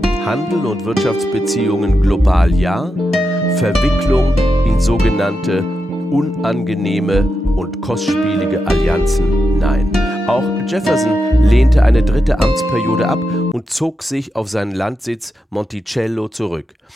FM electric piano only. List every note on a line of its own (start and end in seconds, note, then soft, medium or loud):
0.01 0.45 G3 medium
0.01 0.45 D4 medium
0.01 0.46 D#4 medium
0.01 0.46 A#4 medium
0.48 0.91 G3 medium
0.48 0.92 D4 medium
0.48 0.92 D#4 medium
0.48 0.93 A#4 loud
0.94 1.38 G3 medium
0.94 1.38 D4 medium
0.94 1.39 D#4 medium
0.94 1.40 A#4 medium
1.41 1.54 G3 medium
1.41 1.54 D4 medium
1.41 1.55 D#4 medium
1.41 1.55 A#4 medium
1.56 2.00 G3 medium
1.56 2.00 D4 medium
1.56 2.01 D#4 medium
1.56 2.02 A#4 loud
2.03 2.46 G3 medium
2.03 2.47 D4 medium
2.03 2.47 D#4 medium
2.03 2.48 C5 medium
2.49 2.93 F3 medium
2.49 2.93 C4 medium
2.49 2.94 D#4 medium
2.49 2.94 A4 medium
2.96 3.39 F3 medium
2.96 3.39 C4 medium
2.96 3.40 D#4 medium
2.96 3.41 A4 loud
3.42 3.85 F3 medium
3.42 3.86 C4 medium
3.42 3.87 D#4 medium
3.42 3.87 A4 medium
3.88 4.31 F3 medium
3.88 4.32 C4 medium
3.88 4.33 D#4 medium
3.88 4.33 A4 medium
4.34 4.62 F3 medium
4.34 4.63 C4 medium
4.34 4.64 D#4 medium
4.34 4.64 A4 medium
4.65 4.93 F3 medium
4.65 4.94 C4 medium
4.65 4.94 D#4 medium
4.65 4.95 A4 medium
4.96 5.40 F3 medium
4.96 5.40 C4 medium
4.96 5.41 D#4 medium
4.96 5.41 A4 medium
5.43 5.86 F3 medium
5.43 5.87 C4 medium
5.43 5.87 D#4 medium
5.43 5.88 A4 loud
5.89 6.33 F3 medium
5.89 6.33 C4 medium
5.89 6.34 D#4 medium
5.89 6.34 A4 medium
6.36 6.79 F3 medium
6.36 6.80 C4 medium
6.36 6.80 D#4 medium
6.36 6.81 A4 medium
6.82 7.10 F3 medium
6.82 7.11 C4 medium
6.82 7.11 D#4 medium
6.82 7.12 A4 medium
7.12 7.41 G3 medium
7.12 7.41 D4 medium
7.12 7.42 D#4 medium
7.12 7.43 A#4 medium
7.44 7.87 G3 medium
7.44 7.88 D4 medium
7.44 7.89 D#4 medium
7.44 7.89 A#4 medium
7.90 8.33 G3 medium
7.90 8.34 D4 medium
7.90 8.35 D#4 medium
7.90 8.35 A#4 loud
8.36 8.80 G3 medium
8.36 8.81 D#4 medium
8.36 8.82 A#4 medium
8.36 8.81 D5 medium
8.83 9.26 G3 medium
8.83 9.27 D4 medium
8.83 9.28 D#4 medium
8.83 9.28 A#4 medium
9.29 9.57 G3 medium
9.29 9.58 D4 medium
9.29 9.58 D#4 medium
9.29 9.59 A#4 medium
9.60 9.88 G3 medium
9.60 9.89 D4 medium
9.60 9.89 D#4 medium
9.60 9.90 A#4 medium
9.91 10.35 G3 medium
9.91 10.35 D4 medium
9.91 10.36 D#4 medium
9.91 10.37 A#4 medium
10.37 10.81 G3 medium
10.37 10.81 D4 medium
10.37 10.82 D#4 medium
10.37 10.83 A#4 loud
10.83 11.27 G3 medium
10.83 11.29 D#4 medium
10.83 11.29 A#4 medium
10.83 11.28 D5 medium
11.30 11.43 G3 medium
11.30 11.44 D4 medium
11.30 11.44 D#4 medium
11.30 11.45 A#4 medium
11.45 11.89 G3 medium
11.45 11.90 D#4 medium
11.45 11.90 D5 medium
11.49 11.91 A#4 loud
11.91 12.35 G3 medium
11.91 12.36 D4 medium
11.91 12.36 D#4 medium
11.91 12.37 C5 medium
12.38 12.82 F3 medium
12.38 12.83 C4 medium
12.38 12.83 D#4 medium
12.38 12.84 A4 medium
12.84 13.28 F3 medium
12.84 13.29 C4 medium
12.84 13.29 D#4 medium
12.84 13.30 A4 loud
13.30 13.52 F3 medium
13.30 13.52 C4 medium
13.30 13.52 D#4 medium
13.30 13.52 A4 medium